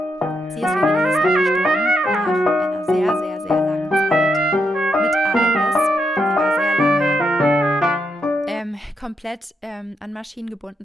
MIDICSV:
0, 0, Header, 1, 3, 480
1, 0, Start_track
1, 0, Tempo, 410678
1, 248, Time_signature, 4, 2, 24, 8
1, 10047, End_track
2, 0, Start_track
2, 0, Title_t, "Muted trumpet"
2, 0, Program_c, 0, 59
2, 742, Note_on_c, 0, 66, 75
2, 865, Note_on_c, 0, 67, 81
2, 883, Note_off_c, 0, 66, 0
2, 980, Note_on_c, 0, 68, 87
2, 997, Note_off_c, 0, 67, 0
2, 1111, Note_on_c, 0, 70, 77
2, 1129, Note_off_c, 0, 68, 0
2, 1225, Note_on_c, 0, 72, 88
2, 1242, Note_off_c, 0, 70, 0
2, 1345, Note_on_c, 0, 75, 83
2, 1363, Note_off_c, 0, 72, 0
2, 1463, Note_on_c, 0, 77, 116
2, 1480, Note_off_c, 0, 75, 0
2, 1586, Note_on_c, 0, 73, 90
2, 1604, Note_off_c, 0, 77, 0
2, 1705, Note_on_c, 0, 72, 89
2, 1722, Note_off_c, 0, 73, 0
2, 1812, Note_on_c, 0, 73, 86
2, 1830, Note_off_c, 0, 72, 0
2, 1929, Note_on_c, 0, 75, 104
2, 1946, Note_off_c, 0, 73, 0
2, 2045, Note_on_c, 0, 77, 94
2, 2063, Note_off_c, 0, 75, 0
2, 2172, Note_on_c, 0, 78, 109
2, 2189, Note_off_c, 0, 77, 0
2, 2296, Note_on_c, 0, 75, 83
2, 2314, Note_off_c, 0, 78, 0
2, 2389, Note_on_c, 0, 72, 103
2, 2406, Note_off_c, 0, 75, 0
2, 2512, Note_on_c, 0, 68, 75
2, 2530, Note_off_c, 0, 72, 0
2, 2634, Note_on_c, 0, 66, 70
2, 2651, Note_off_c, 0, 68, 0
2, 3121, Note_off_c, 0, 66, 0
2, 4584, Note_on_c, 0, 79, 95
2, 4795, Note_off_c, 0, 79, 0
2, 4802, Note_on_c, 0, 76, 101
2, 5070, Note_on_c, 0, 77, 110
2, 5087, Note_off_c, 0, 76, 0
2, 5299, Note_off_c, 0, 77, 0
2, 5319, Note_on_c, 0, 70, 62
2, 5506, Note_off_c, 0, 70, 0
2, 5543, Note_on_c, 0, 73, 83
2, 5769, Note_on_c, 0, 77, 96
2, 5786, Note_off_c, 0, 73, 0
2, 6007, Note_on_c, 0, 79, 103
2, 6024, Note_off_c, 0, 77, 0
2, 6244, Note_off_c, 0, 79, 0
2, 6251, Note_on_c, 0, 77, 104
2, 6500, Note_on_c, 0, 75, 88
2, 6517, Note_off_c, 0, 77, 0
2, 6721, Note_off_c, 0, 75, 0
2, 6728, Note_on_c, 0, 74, 93
2, 6990, Note_on_c, 0, 73, 83
2, 7008, Note_off_c, 0, 74, 0
2, 7227, Note_on_c, 0, 65, 76
2, 7245, Note_off_c, 0, 73, 0
2, 7466, Note_on_c, 0, 70, 83
2, 7483, Note_off_c, 0, 65, 0
2, 7694, Note_on_c, 0, 73, 97
2, 7712, Note_off_c, 0, 70, 0
2, 7942, Note_on_c, 0, 74, 108
2, 7960, Note_off_c, 0, 73, 0
2, 8175, Note_off_c, 0, 74, 0
2, 8182, Note_on_c, 0, 72, 95
2, 8425, Note_on_c, 0, 70, 82
2, 8442, Note_off_c, 0, 72, 0
2, 8680, Note_on_c, 0, 69, 85
2, 8697, Note_off_c, 0, 70, 0
2, 8904, Note_on_c, 0, 68, 85
2, 8922, Note_off_c, 0, 69, 0
2, 9126, Note_off_c, 0, 68, 0
2, 9133, Note_on_c, 0, 62, 93
2, 9275, Note_off_c, 0, 62, 0
2, 10047, End_track
3, 0, Start_track
3, 0, Title_t, "Upright piano"
3, 0, Program_c, 1, 0
3, 0, Note_on_c, 1, 63, 64
3, 0, Note_on_c, 1, 75, 70
3, 0, Note_on_c, 1, 87, 69
3, 161, Note_off_c, 1, 63, 0
3, 163, Note_off_c, 1, 87, 0
3, 165, Note_off_c, 1, 75, 0
3, 249, Note_on_c, 1, 75, 78
3, 251, Note_on_c, 1, 51, 78
3, 255, Note_on_c, 1, 63, 78
3, 642, Note_off_c, 1, 75, 0
3, 643, Note_off_c, 1, 51, 0
3, 645, Note_off_c, 1, 63, 0
3, 727, Note_on_c, 1, 54, 71
3, 731, Note_on_c, 1, 66, 71
3, 734, Note_on_c, 1, 78, 73
3, 924, Note_off_c, 1, 54, 0
3, 926, Note_off_c, 1, 66, 0
3, 928, Note_off_c, 1, 78, 0
3, 964, Note_on_c, 1, 51, 83
3, 966, Note_on_c, 1, 63, 88
3, 971, Note_on_c, 1, 75, 87
3, 1359, Note_off_c, 1, 51, 0
3, 1360, Note_off_c, 1, 63, 0
3, 1363, Note_off_c, 1, 75, 0
3, 1445, Note_on_c, 1, 54, 79
3, 1450, Note_on_c, 1, 66, 76
3, 1452, Note_on_c, 1, 78, 81
3, 1839, Note_off_c, 1, 54, 0
3, 1843, Note_off_c, 1, 66, 0
3, 1844, Note_off_c, 1, 78, 0
3, 1930, Note_on_c, 1, 63, 73
3, 1930, Note_on_c, 1, 75, 75
3, 1932, Note_on_c, 1, 87, 70
3, 2323, Note_off_c, 1, 63, 0
3, 2323, Note_off_c, 1, 75, 0
3, 2324, Note_off_c, 1, 87, 0
3, 2403, Note_on_c, 1, 56, 74
3, 2410, Note_on_c, 1, 68, 70
3, 2410, Note_on_c, 1, 80, 76
3, 2602, Note_off_c, 1, 56, 0
3, 2606, Note_off_c, 1, 68, 0
3, 2606, Note_off_c, 1, 80, 0
3, 2644, Note_on_c, 1, 54, 73
3, 2648, Note_on_c, 1, 66, 78
3, 2650, Note_on_c, 1, 78, 72
3, 2842, Note_off_c, 1, 54, 0
3, 2844, Note_off_c, 1, 66, 0
3, 2846, Note_off_c, 1, 78, 0
3, 2879, Note_on_c, 1, 75, 77
3, 2880, Note_on_c, 1, 63, 78
3, 2882, Note_on_c, 1, 87, 76
3, 3276, Note_off_c, 1, 63, 0
3, 3276, Note_off_c, 1, 75, 0
3, 3278, Note_off_c, 1, 87, 0
3, 3367, Note_on_c, 1, 54, 80
3, 3367, Note_on_c, 1, 66, 76
3, 3373, Note_on_c, 1, 78, 83
3, 3564, Note_off_c, 1, 54, 0
3, 3564, Note_off_c, 1, 66, 0
3, 3568, Note_off_c, 1, 78, 0
3, 3603, Note_on_c, 1, 75, 72
3, 3605, Note_on_c, 1, 63, 66
3, 3608, Note_on_c, 1, 87, 73
3, 3999, Note_off_c, 1, 75, 0
3, 4000, Note_off_c, 1, 63, 0
3, 4001, Note_off_c, 1, 87, 0
3, 4084, Note_on_c, 1, 51, 87
3, 4090, Note_on_c, 1, 63, 86
3, 4096, Note_on_c, 1, 75, 79
3, 4479, Note_off_c, 1, 51, 0
3, 4482, Note_off_c, 1, 63, 0
3, 4487, Note_off_c, 1, 75, 0
3, 4564, Note_on_c, 1, 55, 72
3, 4571, Note_on_c, 1, 67, 73
3, 4575, Note_on_c, 1, 79, 77
3, 4763, Note_off_c, 1, 55, 0
3, 4766, Note_off_c, 1, 67, 0
3, 4769, Note_off_c, 1, 79, 0
3, 4804, Note_on_c, 1, 51, 93
3, 4808, Note_on_c, 1, 75, 93
3, 4811, Note_on_c, 1, 63, 88
3, 5199, Note_off_c, 1, 51, 0
3, 5202, Note_off_c, 1, 75, 0
3, 5203, Note_off_c, 1, 63, 0
3, 5285, Note_on_c, 1, 55, 83
3, 5288, Note_on_c, 1, 67, 85
3, 5296, Note_on_c, 1, 79, 80
3, 5680, Note_off_c, 1, 55, 0
3, 5682, Note_off_c, 1, 67, 0
3, 5686, Note_off_c, 1, 79, 0
3, 5769, Note_on_c, 1, 63, 74
3, 5772, Note_on_c, 1, 75, 77
3, 5777, Note_on_c, 1, 87, 78
3, 6162, Note_off_c, 1, 63, 0
3, 6164, Note_off_c, 1, 75, 0
3, 6167, Note_off_c, 1, 87, 0
3, 6240, Note_on_c, 1, 58, 75
3, 6244, Note_on_c, 1, 70, 70
3, 6245, Note_on_c, 1, 82, 77
3, 6440, Note_off_c, 1, 58, 0
3, 6443, Note_off_c, 1, 70, 0
3, 6443, Note_off_c, 1, 82, 0
3, 6481, Note_on_c, 1, 55, 71
3, 6484, Note_on_c, 1, 67, 74
3, 6488, Note_on_c, 1, 79, 73
3, 6681, Note_off_c, 1, 55, 0
3, 6682, Note_off_c, 1, 67, 0
3, 6685, Note_off_c, 1, 79, 0
3, 6718, Note_on_c, 1, 63, 75
3, 6723, Note_on_c, 1, 75, 78
3, 6724, Note_on_c, 1, 87, 82
3, 7116, Note_off_c, 1, 63, 0
3, 7119, Note_off_c, 1, 75, 0
3, 7119, Note_off_c, 1, 87, 0
3, 7205, Note_on_c, 1, 67, 79
3, 7206, Note_on_c, 1, 55, 86
3, 7211, Note_on_c, 1, 79, 79
3, 7403, Note_off_c, 1, 67, 0
3, 7404, Note_off_c, 1, 55, 0
3, 7407, Note_off_c, 1, 79, 0
3, 7438, Note_on_c, 1, 63, 70
3, 7441, Note_on_c, 1, 75, 71
3, 7450, Note_on_c, 1, 87, 68
3, 7835, Note_off_c, 1, 63, 0
3, 7837, Note_off_c, 1, 75, 0
3, 7843, Note_off_c, 1, 87, 0
3, 7927, Note_on_c, 1, 50, 79
3, 7932, Note_on_c, 1, 62, 88
3, 7933, Note_on_c, 1, 74, 76
3, 8321, Note_off_c, 1, 50, 0
3, 8324, Note_off_c, 1, 62, 0
3, 8325, Note_off_c, 1, 74, 0
3, 8409, Note_on_c, 1, 53, 77
3, 8412, Note_on_c, 1, 65, 71
3, 8417, Note_on_c, 1, 77, 70
3, 8605, Note_off_c, 1, 53, 0
3, 8607, Note_off_c, 1, 65, 0
3, 8610, Note_off_c, 1, 77, 0
3, 8646, Note_on_c, 1, 50, 92
3, 8646, Note_on_c, 1, 62, 87
3, 8649, Note_on_c, 1, 74, 92
3, 9040, Note_off_c, 1, 50, 0
3, 9040, Note_off_c, 1, 62, 0
3, 9042, Note_off_c, 1, 74, 0
3, 9128, Note_on_c, 1, 53, 85
3, 9135, Note_on_c, 1, 65, 79
3, 9137, Note_on_c, 1, 77, 83
3, 9521, Note_off_c, 1, 53, 0
3, 9525, Note_off_c, 1, 65, 0
3, 9527, Note_off_c, 1, 77, 0
3, 9611, Note_on_c, 1, 62, 73
3, 9617, Note_on_c, 1, 74, 70
3, 9620, Note_on_c, 1, 86, 74
3, 10002, Note_off_c, 1, 62, 0
3, 10006, Note_off_c, 1, 74, 0
3, 10008, Note_off_c, 1, 86, 0
3, 10047, End_track
0, 0, End_of_file